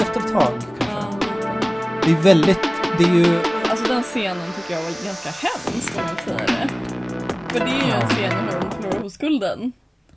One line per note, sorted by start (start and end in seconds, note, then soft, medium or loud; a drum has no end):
0.00 2.40 B2 medium
0.00 2.40 E3 medium
0.00 2.40 G3 medium
0.00 0.53 A3 medium
0.00 2.40 D4 medium
0.00 0.53 A4 loud
0.00 riser medium
0.20 closed hi-hat medium
0.40 kick loud
0.40 snare medium
0.40 closed hi-hat soft
0.46 closed hi-hat medium
0.61 closed hi-hat medium
0.81 kick loud
0.81 snare medium
0.81 closed hi-hat medium
1.01 closed hi-hat medium
1.12 closed hi-hat soft
1.21 2.35 A3 medium
1.21 2.35 A4 medium
1.21 kick loud
1.21 snare medium
1.21 closed hi-hat medium
1.42 closed hi-hat medium
1.62 kick medium
1.62 snare medium
1.62 closed hi-hat medium
1.82 closed hi-hat medium
2.02 kick loud
2.02 snare medium
2.02 closed hi-hat soft
2.08 closed hi-hat medium
2.23 closed hi-hat medium
2.43 5.64 A2 medium
2.43 5.64 D3 medium
2.43 5.64 F3 medium
2.43 3.16 A3 medium
2.43 5.64 D4 medium
2.43 3.16 A4 loud
2.43 kick loud
2.43 snare medium
2.43 closed hi-hat medium
2.63 snare medium
2.63 closed hi-hat medium
2.74 closed hi-hat soft
2.83 kick loud
2.83 snare medium
2.83 closed hi-hat medium
3.04 snare medium
3.04 closed hi-hat medium
3.24 3.97 A3 medium
3.24 3.97 A4 loud
3.24 kick loud
3.24 snare medium
3.24 closed hi-hat medium
3.44 snare medium
3.44 closed hi-hat medium
3.65 kick loud
3.65 snare medium
3.65 closed hi-hat soft
3.70 closed hi-hat medium
3.85 snare medium
3.85 closed hi-hat medium
5.67 6.06 E1 loud
5.67 9.05 B2 medium
5.67 9.05 E3 medium
5.67 9.05 E4 medium
5.67 8.90 B4 medium
5.67 kick loud
5.67 closed hi-hat medium
5.67 crash loud
5.88 finger snap medium
5.88 closed hi-hat medium
5.91 closed hi-hat medium
5.94 7.58 E4 medium
5.94 7.58 B4 medium
5.94 7.58 E5 medium
5.94 kick medium
5.94 closed hi-hat medium
6.08 closed hi-hat medium
6.18 finger snap medium
6.28 6.67 B1 loud
6.28 closed hi-hat medium
6.39 finger snap medium
6.48 snare loud
6.48 clap medium
6.48 closed hi-hat medium
6.69 7.28 B1 loud
6.69 finger snap medium
6.69 closed hi-hat medium
6.89 closed hi-hat medium
7.09 closed hi-hat medium
7.20 closed hi-hat soft
7.29 7.48 E1 loud
7.29 kick loud
7.29 closed hi-hat medium
7.50 7.68 E2 loud
7.50 finger snap medium
7.50 closed hi-hat medium
7.53 closed hi-hat medium
7.57 7.66 E4 loud
7.57 7.66 B4 medium
7.57 7.66 E5 loud
7.57 closed hi-hat medium
7.70 7.99 B1 loud
7.70 closed hi-hat medium
7.81 finger snap medium
7.90 closed hi-hat medium
8.01 8.40 E1 medium
8.01 finger snap medium
8.11 snare loud
8.11 clap medium
8.11 closed hi-hat medium
8.31 8.41 E4 medium
8.31 8.41 B4 medium
8.31 8.41 E5 loud
8.31 finger snap medium
8.31 closed hi-hat medium
8.41 8.70 G1 medium
8.51 closed hi-hat medium
8.62 kick loud
8.71 kick medium
8.71 closed hi-hat medium
8.82 closed hi-hat soft
8.92 9.05 E1 medium
8.92 9.05 D5 medium
8.92 kick loud
8.92 closed hi-hat medium